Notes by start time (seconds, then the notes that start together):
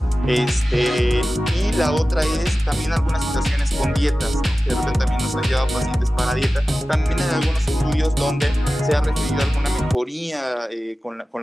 Already playing: B3 D#4 F4 G#4
0.00 reverse cymbal
0.11 closed hi-hat, shaker
0.23 C#3, high conga, shaker
0.36 C#3 B3 D#4 F4 G#4, closed hi-hat, shaker
0.48 C#2, kick, clap, closed hi-hat
0.61 closed hi-hat
0.73 C#3 B3 D#4 F4 G#4, high conga, shaker
0.86 C#3, closed hi-hat, shaker
0.98 G#2 B3, kick, closed hi-hat
1.11 closed hi-hat, high conga, shaker
1.23 G#1, open hi-hat, shaker
1.35 G#1 B3 D#4 F#4 A#4, closed hi-hat, shaker
1.47 G#2, kick, clap, closed hi-hat, high conga, shaker
1.60 closed hi-hat
1.72 G#1 B3 D#4 F#4 A#4, open hi-hat
1.85 G#1, closed hi-hat, high conga, shaker
1.97 G#2, kick, closed hi-hat
2.10 closed hi-hat
2.22 G#1 B3 D#4 F#4 C#5, open hi-hat, high conga, shaker
2.34 G#1, closed hi-hat, shaker
2.46 G#2, kick, clap, closed hi-hat
2.60 closed hi-hat
2.71 G#1 B3 D#4 F#4 A#4, open hi-hat, high conga, shaker
2.84 G#1, closed hi-hat, shaker
2.96 F#2 C#4 D#4 G#4 A#4, kick, closed hi-hat
3.09 closed hi-hat, high conga, shaker
3.21 F#1, open hi-hat, shaker
3.33 F#1 C#4 D#4 G#4 A#4, closed hi-hat, shaker
3.45 F#2, kick, clap, closed hi-hat, high conga, shaker
3.58 clap, closed hi-hat
3.70 F#1 C#4 D#4 G#4 A#4, open hi-hat, shaker
3.83 F#1, closed hi-hat, high conga, shaker
3.95 F#2, kick, closed hi-hat
4.08 closed hi-hat
4.20 F#1, open hi-hat, high conga, shaker
4.33 F#1 C#4 D#4 G#4 A#4, closed hi-hat, shaker
4.45 F#2, kick, clap, closed hi-hat
4.58 closed hi-hat
4.69 G#1 B3 D#4 F#4 A#4, open hi-hat, high conga, shaker
4.82 G#1, closed hi-hat, shaker
4.95 G#2 D#4 F#4, kick, closed hi-hat
5.07 closed hi-hat, high conga, shaker
5.19 G#1, open hi-hat, shaker
5.32 G#1 B3 D#4 F#4 A#4, closed hi-hat, shaker
5.44 G#2, kick, clap, closed hi-hat, high conga, shaker
5.57 closed hi-hat
5.69 G#1 B3 D#4 F#4 A#4, open hi-hat
5.81 G#1, closed hi-hat, high conga, shaker
5.94 G#2, kick, closed hi-hat
6.07 closed hi-hat
6.18 G#1 B3 D#4 F#4 C#5, open hi-hat, high conga, shaker
6.31 G#1, closed hi-hat, shaker
6.43 G#2, kick, clap, closed hi-hat
6.56 closed hi-hat
6.68 C#3 B3 D#4 F4 G#4, open hi-hat, high conga, shaker
6.81 C#3, closed hi-hat, shaker
6.93 C#2 B3 D#4 F4 G#4, kick, closed hi-hat
7.06 closed hi-hat, high conga, shaker
7.18 C#3, open hi-hat, shaker
7.30 C#3 B3 D#4 F4 G#4, closed hi-hat, shaker
7.42 C#2, kick, clap, closed hi-hat, high conga, shaker
7.55 clap, closed hi-hat
7.66 C#3 B3 D#4 F4 G#4, kick, open hi-hat, shaker
7.80 C#3, closed hi-hat, high conga, shaker
7.92 C#2, kick, closed hi-hat, shaker
8.05 closed hi-hat
8.17 C#3 B3 D#4 F4 G#4, open hi-hat, high conga, shaker
8.30 C#3, closed hi-hat
8.41 C#2 B3 D#4 F4 G#4, kick, clap, closed hi-hat
8.54 B3 D#4 F4 G#4, closed hi-hat, shaker
8.66 C#3, open hi-hat, high conga, shaker
8.79 C#3, closed hi-hat, shaker
8.91 G#2 A#4, kick, closed hi-hat, shaker
9.04 closed hi-hat, high conga, shaker
9.16 G#1, open hi-hat, shaker
9.29 G#1 B3 D#4 F#4 A#4, closed hi-hat, shaker
9.40 G#2, kick, clap, closed hi-hat, high conga, shaker
9.54 closed hi-hat
9.65 G#1 B3 D#4 F#4 A#4, open hi-hat, shaker
9.78 G#1, closed hi-hat, high conga, shaker
9.91 G#2, kick, closed hi-hat